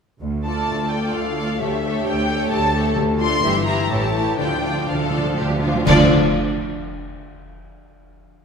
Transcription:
0.21 double bass section D2, cello section D2, harp D3
0.44 viola section A3 F4, harp D4, violin section A4 D5 A5
0.67 double bass section D2, cello section D2, harp F4
0.90 viola section A3 F4, violin section A4 D5 G5, harp A4
1.14 cello section D2, double bass section D2, harp F5, violin section F5
1.37 viola section A3 F4, harp A4, violin section A4 D5
1.60 double bass section D2, cello section D2, harp D3, timpani D3, viola section A3 G4, violin section A4 C#5 E5
1.83 viola section A3 G4, harp D4, violin section A4 C#5
2.06 cello section D2, double bass section D2, harp G4, violin section G5
2.29 viola section A3 G4, violin section A4 C#5
2.51 cello section D2, double bass section D2, harp G5, violin section A5
2.74 viola section A3 G4, harp A4, violin section A4 C#5
2.96 double bass section D2, cello section D2, timpani D3, harp D3
3.19 viola section A3 F4, harp F4 D5, violin section A4 D5 C6
3.42 double bass section G1, cello section G2, harp G2, viola section E3 E4, violin section G4 E5
3.66 viola section E3 E4, harp E4 E5, violin section G4 E5 A#5
3.90 double bass section A1, harp A2, cello section A2, viola section E3 E4, violin section G4 C#5 A5
4.13 viola section E3 E4, harp E4 C#5, violin section G4 C#5
4.38 double bass section D2, harp D3, cello section D3, timpani D3, viola section F3 D4, violin section F4 D5 G5
4.47 timpani D3
4.62 timpani D3, viola section F3 D4, harp D4, violin section F4 D5
4.78 timpani D3
4.87 double bass section D2, timpani D3, cello section D3, harp F4, violin section A4 F5
4.95 timpani D3
5.03 timpani D3
5.10 timpani D3, viola section F3 D4, harp D5
5.18 timpani D3
5.25 timpani D3
5.33 double bass section D2, timpani D3, cello section D3, violin section G4, harp F5
5.41 timpani D3
5.50 timpani D3
5.58 timpani D3, viola section D4
5.62 viola section F3, violin section F4, harp F4
5.67 timpani D3
5.74 timpani D3
5.83 double bass section D2, harp D3 F3 D4, cello section D3, timpani D3, viola section F3 D4, violin section F4 A4, concert bass drum, crash
5.88 harp F4 D5 F5, violin section D5

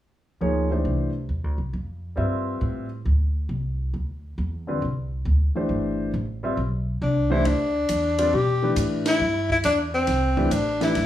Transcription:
0.41 upright bass D2, grand piano F3 A#3 D#4 G#4 C#5
0.71 grand piano E3 A3 D4 G4 C5
0.85 upright bass C2
1.29 upright bass E2
1.44 upright bass D2
1.58 upright bass C2
1.73 upright bass F2
2.16 upright bass G2, grand piano G3 C4 F4 B4 E5
2.61 upright bass A2
3.05 upright bass D2
3.49 upright bass C2
3.94 upright bass D2
4.38 upright bass E2
4.67 grand piano D3 G3 C4 F4 B4
4.82 upright bass C2
5.25 upright bass D2
5.55 grand piano E3 A3 D4 G4 C5, muted upright bass stroke
5.69 upright bass G1
6.14 upright bass A1
6.43 grand piano G3 C4 F4 B4 E5
6.57 upright bass B1
7.02 upright bass C2, tenor saxophone D4
7.30 grand piano E3 A3 D4 G4 C5, tenor saxophone E4
7.45 upright bass D2, tenor saxophone D4, ride
7.89 upright bass E2, hi-hat pedal, ride
8.18 grand piano G3 C4 F4 B4 D5, ride
8.33 upright bass B2, tenor saxophone G4
8.62 grand piano E3 A3 D4 G4 B4
8.76 upright bass A2, hi-hat pedal, ride
9.06 tenor saxophone E4, snare, ride
9.20 upright bass G2
9.50 tenor saxophone E4, kick
9.64 upright bass E2, tenor saxophone D4, hi-hat pedal, ride
9.95 tenor saxophone C4
10.07 upright bass C2, snare, ride
10.37 grand piano E3 A3 D4 G4 B4, kick
10.51 upright bass A1, tenor saxophone D4, hi-hat pedal, ride
10.81 grand piano E3 A3 D4 G4 B4, tenor saxophone E4, snare, ride
10.95 upright bass G1, snare, ride

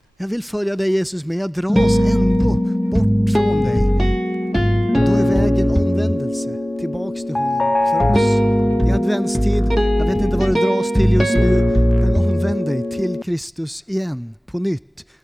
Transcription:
1.69 tine electric piano F#3 G#3
1.76 upright bass G#1, nylon-string guitar A#4, tine electric piano A#4
1.82 tine electric piano B3
2.40 upright bass A#1
2.95 upright bass G#1
3.35 nylon-string guitar G#4
3.75 upright bass F#1
4.00 nylon-string guitar F#4
4.54 upright bass G#1, nylon-string guitar F4
4.89 tine electric piano A#3
4.93 upright bass A#1, nylon-string guitar C#4, tine electric piano F4 G#4
5.02 tine electric piano C#5
5.35 upright bass A#1
5.75 upright bass F2
7.35 tine electric piano G#5
7.60 tine electric piano C#5 A#5
7.75 tine electric piano G#5
8.00 upright bass A1, tine electric piano G#4 F5
8.09 tine electric piano G#3
8.14 upright bass G#1, tine electric piano F#4, nylon-string guitar A#4
8.18 tine electric piano A#4
8.22 tine electric piano B3
8.80 upright bass A#1
9.35 upright bass G#1
9.70 nylon-string guitar A#4
9.77 nylon-string guitar G#4
10.15 upright bass F#1
10.41 nylon-string guitar F#4
10.55 nylon-string guitar A#4
10.95 upright bass G#1
11.20 nylon-string guitar C#5
11.30 tine electric piano A#3
11.34 upright bass A#1, tine electric piano F4 G#4
11.42 tine electric piano C#5
11.75 upright bass A#1
12.15 upright bass F2

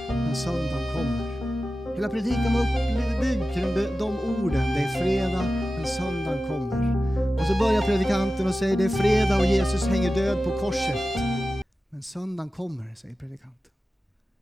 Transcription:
Already playing: violin F5
0.08 upright bass C2, grand piano A#3, violin D#5
0.32 grand piano G4
0.53 grand piano C4
0.75 grand piano G4
0.97 grand piano A#3
1.19 grand piano G4
1.41 grand piano A#3
1.63 grand piano G4
1.85 grand piano C4
2.08 grand piano G4
2.30 upright bass C2, grand piano A#3, violin G5
2.53 grand piano G4
2.74 grand piano C4, violin F5
2.96 grand piano A#4, violin D#5
3.18 grand piano C4, violin C#5
3.40 grand piano G4, violin D#5
3.51 violin F5
3.63 grand piano C4, violin D#5
3.85 violin C#5
4.07 grand piano G4, violin C5
4.28 grand piano A#3
4.50 upright bass C2, grand piano G4, violin G5
4.95 grand piano C4, violin F5
5.17 grand piano G4
5.40 grand piano A#3, violin D#5
5.62 grand piano G4
5.84 grand piano C4, violin G5
6.06 grand piano G4
6.27 grand piano C4
6.50 grand piano G4
6.72 upright bass C2, grand piano A#3
6.94 grand piano G4
7.16 grand piano C4
7.38 grand piano A#4, violin G#5
7.60 grand piano C4, violin A#5
7.82 grand piano G4, violin F5
8.03 grand piano C4, violin G5
8.49 grand piano G4
8.71 grand piano A#3
8.93 upright bass C2, grand piano G4, violin G5
9.38 grand piano C4, violin F5
9.60 grand piano G4, violin D#5
9.82 grand piano A#3, violin C#5
10.04 grand piano G4
10.27 grand piano C4, violin C5
10.49 grand piano G4
10.71 grand piano C4, violin G5
10.94 grand piano G4, violin F5
11.15 upright bass C2, grand piano A#3, violin G5
11.37 grand piano G4

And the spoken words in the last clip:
men söndagen kommer. Hela predikan var uppbyggd kring de orden, det är fredag, men söndagen kommer. Och så börjar predikanten och säger det är fredag och Jesus hänger död på korset. Men söndagen kommer, säger predikanten.